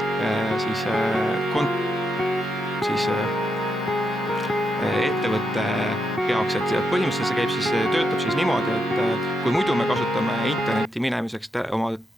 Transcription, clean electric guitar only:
Already playing: G#4
0.51 F#4
0.94 G#4
1.15 F#4
1.56 F4
2.19 F#4
2.82 G#4
3.25 A#4
3.88 G#4
4.29 A#4
4.50 G#4
4.93 F#4
6.18 F#4
6.61 G#4
7.23 F#4
7.66 G#4
7.86 F#4
8.29 F4
8.91 F#4
9.54 G#4
9.96 A#4
10.58 G#4

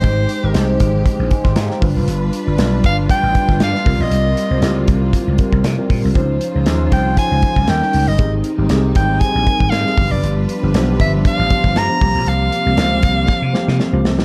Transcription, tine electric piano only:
0.04 G#3 D#4 G4 C5
0.43 G#3 D#4 G4 C5
0.53 G#3 D#4 G4 C5
1.30 D#5 G#5
1.44 G5 C6
1.56 F5 A#5
1.70 C5 G5
1.80 G3 D4 F4 B4
2.45 G3 D4 F4 D5
2.57 G3 D4 F4 B4
3.33 G3 D4 F4 B4
3.73 G3 D4 F4 B4
3.84 G3 C4 F4 A#4
4.49 G3 C4 F4 C5
4.61 G3 C4 E4 G4
4.68 F4
5.38 G3 C4 F4 A#4
5.77 G3 C4 F4 A#4
6.14 F3 C#4 D#4 C5
6.54 F3 C#4 D#4 C5
6.66 F3 C#4 D#4 F4
7.42 F3 C#4 D#4 C5
7.67 G3 C#4 D#4 A#4
7.80 G3 C#4 D#4 A#4
8.18 C4 D#4 G4 G#4
8.57 G3 C4 D#4 G4
8.69 C4 D#4 G4 G#4
9.46 G3 C4 D#4 A#4
9.85 G3 C4 D#4 G#4
9.97 F3 B3 D4 G4
10.62 F3 B3 D4 G4
10.73 F3 B3 D4 G4
11.49 F3 B3 D4 G4
11.89 F3 B3 D4 G4
12.01 F3 A#3 C4 G4
12.65 F3 A#3 C4 G4
12.77 F3 A#3 C4 G4
13.53 F3 A#3 C4 G4
13.93 F3 A#3 C4 G4

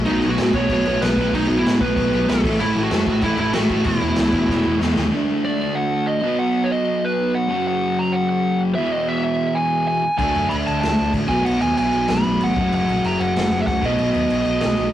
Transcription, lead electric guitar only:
0.06 D#4
0.30 F#4
0.54 C#5
1.02 B4
1.34 D#4
1.59 E4
1.81 B4
2.30 A4
2.60 E4
2.84 F#4
3.23 E4
3.39 E4
3.54 F#4
3.86 E4
5.45 D5
5.75 F#5
6.07 D#5
6.39 F#5
6.64 C#5
6.72 D#5
7.05 B4
7.35 F#5
7.68 F#5
7.99 A#5
8.13 F#5
8.29 F#5
8.75 E5
8.92 D#5
9.08 E5
9.24 E5
9.55 G#5
9.88 G#5
10.18 G#5
10.49 B5
10.67 A5
10.81 A5
11.28 G#5
11.45 F#5
11.62 G#5
11.78 G#5
12.10 B5
12.44 F#5
12.74 F#5
13.06 A#5
13.20 F#5
13.62 E5
13.67 F#5
13.85 D#5

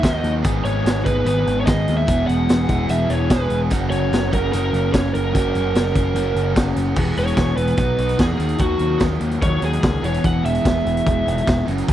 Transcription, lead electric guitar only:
0.05 D#5
0.65 C#5
1.05 B4
1.27 B4
1.60 C#5
1.66 D#5
1.97 E5
2.27 F#5
2.90 E5
3.10 C#5
3.32 B4
3.90 C#5
4.34 A#4
4.52 A#4
4.94 C#5
5.14 A#4
7.19 C#5
7.57 B4
8.21 G#4
8.61 F#4
9.43 C#5
9.65 G#4
10.05 C#5
10.25 F#5
10.45 E5

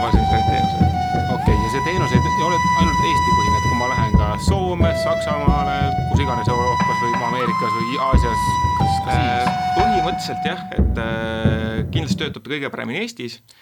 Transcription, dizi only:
0.07 B5
0.15 G5
0.82 F#5
0.88 G5
0.93 F#5
1.47 B5
4.81 E5
5.48 F#5
6.15 B5
6.48 B5
7.40 E6
7.47 C6
8.06 C6
8.13 B5
8.80 G5
9.07 G5
9.13 F#5

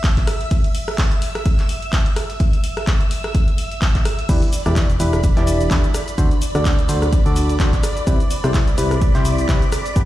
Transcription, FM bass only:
4.29 E1
4.66 E1
5.00 E1
5.37 E1
5.71 E1
6.18 D2
6.55 D2
6.89 D2
7.26 D2
7.60 D2
8.07 C2
8.44 C2
8.78 C2
9.15 C2
9.49 C2
9.96 G1

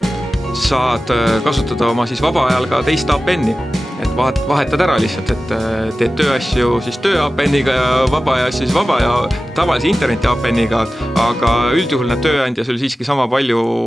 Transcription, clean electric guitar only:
0.03 G#4
0.23 A#4
0.44 C#5
0.64 A#4
0.85 G#4
1.06 F#4
1.26 G#4
1.68 F#4
2.81 F#4
3.12 G#4
3.58 A#4
4.05 C#5
4.36 C#5
4.52 D#5
4.83 C#5
4.98 A#4
5.14 A#4
8.93 A#4
9.00 G#4
9.31 A#4
9.77 B4
10.24 C#5
10.55 C#5
10.70 D#5
11.01 C#5
11.17 C#5
11.32 B4

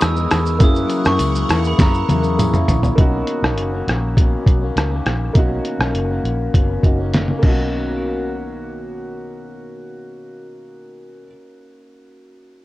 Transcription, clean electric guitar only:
Already playing: E3 G#3 B3 D#4
0.16 B3 D#4
0.20 G#3
0.61 F#2 C#3 E3 A#3 E4
1.04 F#2 C#3 E3 A#3 E4
1.49 C#3 E3 A#3 E4
2.08 F#2 C#3 E3 A#3 E4
2.52 E3 A#3 E4
2.97 B2 D#3 A#3
3.01 C#4
3.42 A#3 C#4
3.46 D#3
3.72 D#3 A#3 C#4
4.18 B2 D#3 A#3 C#4
4.61 A#3 C#4
4.65 D#3
4.91 D#3 A#3 C#4
5.34 B2 D#3 A#3
5.38 C#4
5.80 D#3 A#3 C#4
6.09 D#3 A#3 C#4
6.54 B2 D#3 A#3 C#4
6.98 A#3 C#4
7.03 D#3
7.29 A#3 C#4
7.34 D#3
7.42 B2 D#3
7.48 A#3 C#4

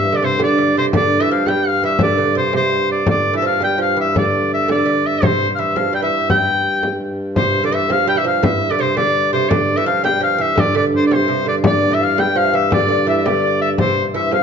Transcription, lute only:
Already playing: E3
0.13 D3
0.22 C3
0.40 D3
0.58 D3
0.77 C3
0.94 D3
1.20 E3
1.31 F3
1.48 G3
1.83 E3
2.01 D3
2.18 D3
2.35 C3
2.53 C3
3.07 D3
3.33 E3
3.42 F3
3.62 G3
3.78 F3
3.97 E3
4.15 D3
4.68 D3
4.86 D3
5.22 C3
5.58 E3
5.76 F3
5.93 G3
6.02 E3
6.30 G3
7.37 C3
7.64 D3
7.72 E3
7.90 F3
8.07 G3
8.15 E3
8.25 F3
8.43 E3
8.71 D3
8.79 C3
8.97 D3
9.33 C3
9.51 D3
9.78 E3
9.86 F3
10.04 G3
10.21 F3
10.38 E3
10.56 D3
10.75 D3
11.11 C3
11.28 C3
11.46 D3
11.64 D3
11.91 E3
12.18 G3
12.36 F3
12.53 E3
12.71 D3
12.89 D3
13.07 E3
13.26 D3
13.79 C3
14.14 E3
14.32 F3

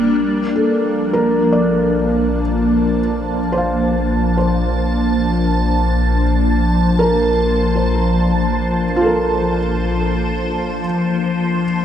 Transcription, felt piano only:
0.55 A4
1.13 A#4
1.52 D5
3.52 C5
3.58 F5
4.37 C5
6.99 A#4
7.75 C5
8.96 F4
9.01 A4
9.06 A#4

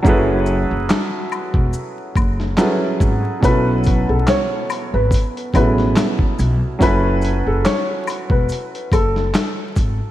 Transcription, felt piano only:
0.02 F#3 C#4 E4 G#4
0.07 A4 B4
2.57 F#3 C#4 E4 G#4 A4 B4
3.40 B2 F#3 C#4
3.45 E4 A4
5.53 B2 F#3 C#4 E4 G#4
5.63 A4
6.79 F#3 C#4 E4 G#5
6.83 A4 B4

